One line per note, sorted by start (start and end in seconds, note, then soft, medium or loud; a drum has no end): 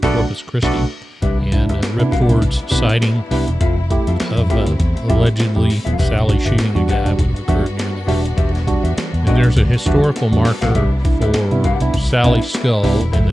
0.02 0.24 B1 medium
0.02 0.24 A3 loud
0.02 0.25 A3 loud
0.02 0.19 B3 loud
0.02 0.24 D4 loud
0.02 0.25 D4 medium
0.02 0.25 F#4 loud
0.02 0.19 A4 loud
0.02 0.25 B4 loud
0.02 0.19 D5 loud
0.02 kick loud
0.02 snare loud
0.02 crash medium
0.62 0.84 B1 loud
0.62 0.84 A3 loud
0.62 0.79 B3 medium
0.62 0.84 D4 loud
0.62 0.84 F#4 loud
0.62 0.79 A4 loud
0.62 0.84 B4 loud
0.62 0.79 D5 loud
0.62 kick loud
0.62 snare loud
0.62 crash medium
1.22 1.69 C2 medium
1.22 1.39 C3 medium
1.22 13.30 G3 medium
1.22 1.39 G3 medium
1.22 3.59 B3 medium
1.22 1.42 D4 medium
1.22 3.58 D4 medium
1.22 5.95 E4 medium
1.22 1.40 G4 medium
1.22 1.39 B4 medium
1.22 1.39 E5 medium
1.22 kick loud
1.22 closed hi-hat medium
1.40 muted hollow-body jazz guitar stroke soft
1.52 1.69 D4 medium
1.52 1.69 E4 medium
1.52 muted hollow-body jazz guitar stroke soft
1.52 kick medium
1.52 closed hi-hat medium
1.69 1.79 D2 medium
1.69 1.81 D4 soft
1.69 1.82 G4 medium
1.69 1.82 B4 soft
1.69 1.82 E5 medium
1.69 closed hi-hat medium
1.82 muted fingered electric bass stroke soft
1.82 snare loud
1.82 closed hi-hat medium
1.98 2.09 C3 loud
1.98 2.12 B3 medium
1.98 2.12 D4 medium
1.98 2.12 E4 medium
1.98 muted hollow-body jazz guitar stroke soft
1.98 closed hi-hat soft
2.11 2.29 C3 medium
2.11 2.29 G3 medium
2.11 2.33 D4 medium
2.11 2.28 G4 medium
2.11 2.27 B4 medium
2.11 2.28 F#5 medium
2.11 kick medium
2.11 closed hi-hat medium
2.28 2.39 C2 medium
2.28 2.42 B3 medium
2.28 2.42 D4 medium
2.28 2.42 E4 medium
2.28 muted hollow-body jazz guitar stroke medium
2.28 closed hi-hat medium
2.41 2.55 C2 medium
2.41 muted hollow-body jazz guitar stroke soft
2.41 kick medium
2.41 closed hi-hat medium
2.57 muted hollow-body jazz guitar stroke soft
2.57 closed hi-hat soft
2.70 2.84 C3 medium
2.70 2.88 B3 medium
2.70 2.91 D4 medium
2.70 2.88 D4 medium
2.70 2.88 E4 medium
2.70 2.87 G4 medium
2.70 2.87 B4 medium
2.70 2.87 E5 medium
2.70 kick medium
2.70 closed hi-hat medium
2.88 muted hollow-body jazz guitar stroke soft
2.88 closed hi-hat soft
3.00 muted hollow-body jazz guitar stroke soft
3.00 snare medium
3.00 closed hi-hat medium
3.18 muted hollow-body jazz guitar stroke soft
3.30 3.44 C2 medium
3.30 3.48 B3 medium
3.30 3.51 D4 medium
3.30 3.48 D4 medium
3.30 3.48 E4 medium
3.30 3.48 G4 medium
3.30 3.47 B4 medium
3.30 3.47 E5 medium
3.30 open hi-hat medium
3.48 3.58 E1 medium
3.48 muted hollow-body jazz guitar stroke soft
3.48 closed hi-hat medium
3.60 3.97 F1 medium
3.60 3.78 F3 medium
3.60 5.97 A3 medium
3.60 3.80 C4 medium
3.60 5.97 C4 medium
3.60 3.77 F4 medium
3.60 3.77 A4 medium
3.60 3.76 E5 medium
3.60 kick loud
3.60 closed hi-hat medium
3.78 muted hollow-body jazz guitar stroke soft
3.90 4.07 A3 medium
3.90 4.07 E4 medium
3.90 4.08 G4 medium
3.90 muted hollow-body jazz guitar stroke soft
3.90 kick medium
3.90 closed hi-hat medium
4.07 4.18 F2 medium
4.07 4.19 C4 soft
4.07 4.13 E4 soft
4.07 4.19 F4 medium
4.07 4.13 G4 soft
4.07 4.20 A4 medium
4.07 4.20 E5 medium
4.07 closed hi-hat medium
4.20 4.37 F3 medium
4.20 muted hollow-body jazz guitar stroke soft
4.20 muted fingered electric bass stroke soft
4.20 snare loud
4.20 closed hi-hat medium
4.37 4.47 F2 medium
4.37 muted hollow-body jazz guitar stroke soft
4.37 closed hi-hat soft
4.50 4.67 A3 medium
4.50 4.70 C4 medium
4.50 4.66 E4 medium
4.50 4.66 F4 medium
4.50 4.66 G4 medium
4.50 4.66 A4 medium
4.50 4.65 E5 medium
4.50 kick medium
4.50 closed hi-hat medium
4.66 4.77 D2 medium
4.66 4.72 E4 soft
4.66 4.72 G4 soft
4.66 muted hollow-body jazz guitar stroke soft
4.66 closed hi-hat medium
4.79 4.93 E2 medium
4.79 muted hollow-body jazz guitar stroke soft
4.79 kick medium
4.79 closed hi-hat medium
4.96 muted hollow-body jazz guitar stroke soft
4.96 closed hi-hat soft
5.08 5.23 F2 loud
5.08 5.26 A3 medium
5.08 5.29 C4 medium
5.08 5.26 E4 medium
5.08 5.26 F4 medium
5.08 5.26 G4 loud
5.08 5.25 A4 medium
5.08 5.24 E5 medium
5.08 kick medium
5.08 closed hi-hat medium
5.26 muted hollow-body jazz guitar stroke soft
5.26 closed hi-hat soft
5.38 muted hollow-body jazz guitar stroke soft
5.38 snare medium
5.38 closed hi-hat loud
5.55 5.67 F2 medium
5.55 5.69 A3 medium
5.55 5.69 E4 medium
5.55 5.69 G4 medium
5.55 muted hollow-body jazz guitar stroke soft
5.70 open hi-hat medium
5.85 5.96 D#1 loud
5.85 5.99 F3 medium
5.85 5.98 C4 medium
5.85 5.99 F4 medium
5.85 5.99 A4 medium
5.85 5.99 F5 medium
5.85 closed hi-hat medium
5.99 6.35 E1 loud
5.99 6.16 E3 medium
5.99 13.10 B3 medium
5.99 6.19 D4 medium
5.99 13.09 D4 medium
5.99 10.72 F#4 medium
5.99 6.15 G4 medium
5.99 6.15 B4 medium
5.99 6.15 E5 medium
5.99 kick loud
5.99 closed hi-hat medium
6.16 muted hollow-body jazz guitar stroke soft
6.28 6.45 D4 medium
6.28 6.45 F#4 medium
6.28 muted hollow-body jazz guitar stroke soft
6.28 kick loud
6.28 closed hi-hat medium
6.45 6.56 G1 medium
6.45 6.57 D4 soft
6.45 6.58 G4 medium
6.45 6.57 B4 medium
6.45 6.58 E5 medium
6.45 closed hi-hat medium
6.58 snare loud
6.58 closed hi-hat medium
6.75 6.85 E2 medium
6.75 6.88 G3 medium
6.75 6.88 D4 medium
6.75 6.88 F#4 medium
6.75 muted hollow-body jazz guitar stroke soft
6.75 closed hi-hat soft
6.89 7.05 E3 medium
6.89 7.09 D4 medium
6.89 7.06 G4 medium
6.89 7.05 B4 medium
6.89 7.06 F#5 medium
6.89 kick medium
6.89 closed hi-hat medium
7.05 7.15 E1 medium
7.05 7.18 G3 medium
7.05 7.18 D4 medium
7.05 7.18 F#4 medium
7.05 muted hollow-body jazz guitar stroke soft
7.05 closed hi-hat medium
7.19 7.31 E1 medium
7.19 muted hollow-body jazz guitar stroke soft
7.19 kick medium
7.19 closed hi-hat medium
7.35 muted hollow-body jazz guitar stroke soft
7.35 closed hi-hat soft
7.48 7.61 E2 medium
7.48 7.64 G3 medium
7.48 7.65 D4 medium
7.48 7.68 D4 medium
7.48 7.65 F#4 loud
7.48 7.64 G4 medium
7.48 7.64 B4 medium
7.48 7.63 E5 medium
7.48 kick medium
7.48 closed hi-hat medium
7.64 muted hollow-body jazz guitar stroke soft
7.64 closed hi-hat soft
7.78 muted hollow-body jazz guitar stroke soft
7.78 snare medium
7.78 closed hi-hat medium
7.94 muted hollow-body jazz guitar stroke soft
8.07 8.24 E1 medium
8.07 8.24 G3 medium
8.07 8.27 D4 medium
8.07 8.24 D4 medium
8.07 8.24 F#4 loud
8.07 8.23 G4 medium
8.07 8.23 B4 medium
8.07 8.22 E5 medium
8.07 open hi-hat medium
8.24 8.35 D#1 medium
8.24 muted hollow-body jazz guitar stroke soft
8.24 closed hi-hat medium
8.37 8.73 E1 medium
8.37 8.54 E3 medium
8.37 8.57 D4 medium
8.37 8.53 G4 medium
8.37 8.53 B4 medium
8.37 8.52 E5 loud
8.37 kick loud
8.37 closed hi-hat medium
8.53 muted hollow-body jazz guitar stroke soft
8.53 snare soft
8.53 closed hi-hat soft
8.67 8.84 G3 medium
8.67 8.83 D4 medium
8.67 8.83 F#4 loud
8.67 muted hollow-body jazz guitar stroke soft
8.67 kick loud
8.67 closed hi-hat medium
8.83 8.94 E2 medium
8.83 8.95 D4 soft
8.83 8.89 D4 soft
8.83 8.90 F#4 soft
8.83 8.96 G4 soft
8.83 8.96 B4 soft
8.83 8.96 E5 medium
8.83 closed hi-hat medium
8.97 9.14 E3 medium
8.97 muted hollow-body jazz guitar stroke soft
8.97 muted fingered electric bass stroke soft
8.97 snare loud
8.97 closed hi-hat medium
9.13 9.24 E2 medium
9.13 muted hollow-body jazz guitar stroke medium
9.13 closed hi-hat soft
9.27 9.43 G3 medium
9.27 9.48 D4 medium
9.27 9.42 D4 medium
9.27 9.42 F#4 medium
9.27 9.43 G4 loud
9.27 9.42 B4 medium
9.27 9.42 E5 medium
9.27 kick loud
9.27 closed hi-hat medium
9.43 9.54 B1 medium
9.43 9.49 D4 soft
9.43 9.49 F#4 soft
9.43 muted hollow-body jazz guitar stroke soft
9.43 closed hi-hat medium
9.56 9.69 D2 medium
9.56 muted hollow-body jazz guitar stroke soft
9.56 kick medium
9.56 closed hi-hat medium
9.73 muted hollow-body jazz guitar stroke soft
9.73 closed hi-hat soft
9.86 9.99 E2 loud
9.86 10.03 G3 medium
9.86 10.03 D4 medium
9.86 10.06 D4 medium
9.86 10.03 F#4 medium
9.86 10.02 G4 medium
9.86 10.02 B4 medium
9.86 10.02 E5 medium
9.86 kick loud
9.86 closed hi-hat medium
10.03 muted hollow-body jazz guitar stroke soft
10.03 closed hi-hat soft
10.16 muted hollow-body jazz guitar stroke soft
10.16 snare soft
10.16 closed hi-hat medium
10.32 10.42 E2 medium
10.32 10.45 G3 medium
10.32 10.46 D4 medium
10.32 10.46 F#4 medium
10.32 muted hollow-body jazz guitar stroke medium
10.32 closed hi-hat soft
10.45 snare medium
10.45 open hi-hat medium
10.61 10.72 B1 medium
10.61 10.75 E3 medium
10.61 10.73 D4 medium
10.61 10.74 G4 medium
10.61 10.74 B4 medium
10.61 10.75 F#5 medium
10.61 snare medium
10.61 closed hi-hat medium
10.75 11.22 C2 medium
10.75 10.92 C3 medium
10.75 10.92 G3 medium
10.75 10.95 D4 medium
10.75 13.30 E4 medium
10.75 10.92 G4 medium
10.75 10.92 B4 medium
10.75 10.91 E5 medium
10.75 kick loud
10.75 closed hi-hat medium
10.93 muted hollow-body jazz guitar stroke soft
11.05 11.21 D4 medium
11.05 11.22 E4 medium
11.05 muted hollow-body jazz guitar stroke soft
11.05 kick medium
11.05 closed hi-hat medium
11.21 11.32 D2 medium
11.21 11.34 D4 soft
11.21 11.34 G4 medium
11.21 11.34 B4 medium
11.21 11.34 E5 medium
11.21 closed hi-hat medium
11.34 muted hollow-body jazz guitar stroke soft
11.34 muted fingered electric bass stroke soft
11.34 snare loud
11.34 closed hi-hat medium
11.51 11.62 C3 medium
11.51 11.64 B3 medium
11.51 11.65 D4 medium
11.51 11.65 E4 medium
11.51 muted hollow-body jazz guitar stroke soft
11.51 closed hi-hat soft
11.64 11.81 C3 medium
11.64 11.81 G3 medium
11.64 11.86 D4 medium
11.64 11.81 G4 medium
11.64 11.81 B4 medium
11.64 11.81 F#5 medium
11.64 kick medium
11.64 closed hi-hat medium
11.80 11.91 C2 medium
11.80 11.94 B3 medium
11.80 11.94 D4 medium
11.80 11.95 E4 medium
11.80 muted hollow-body jazz guitar stroke medium
11.80 closed hi-hat medium
11.94 12.07 C2 medium
11.94 muted hollow-body jazz guitar stroke soft
11.94 kick medium
11.94 closed hi-hat medium
12.11 muted hollow-body jazz guitar stroke medium
12.11 closed hi-hat soft
12.24 12.37 C3 loud
12.24 12.41 B3 medium
12.24 12.45 D4 medium
12.24 12.41 D4 medium
12.24 12.41 E4 loud
12.24 12.40 G4 medium
12.24 12.39 B4 medium
12.24 12.39 E5 medium
12.24 kick medium
12.24 closed hi-hat medium
12.40 muted hollow-body jazz guitar stroke soft
12.40 closed hi-hat soft
12.53 muted hollow-body jazz guitar stroke soft
12.53 snare loud
12.53 closed hi-hat medium
12.70 muted hollow-body jazz guitar stroke medium
12.83 12.96 C2 medium
12.83 13.00 B3 medium
12.83 13.03 D4 medium
12.83 13.00 D4 medium
12.83 13.00 E4 medium
12.83 12.99 G4 medium
12.83 12.99 B4 medium
12.83 12.98 E5 medium
12.83 open hi-hat medium
13.00 13.11 E1 medium
13.00 muted hollow-body jazz guitar stroke medium
13.00 closed hi-hat soft
13.12 13.30 F1 loud
13.12 13.30 F3 medium
13.12 13.30 A3 medium
13.12 13.30 C4 medium
13.12 13.30 E4 medium
13.12 13.29 A4 medium
13.12 13.29 C5 medium
13.12 13.28 E5 medium
13.12 kick loud
13.12 closed hi-hat medium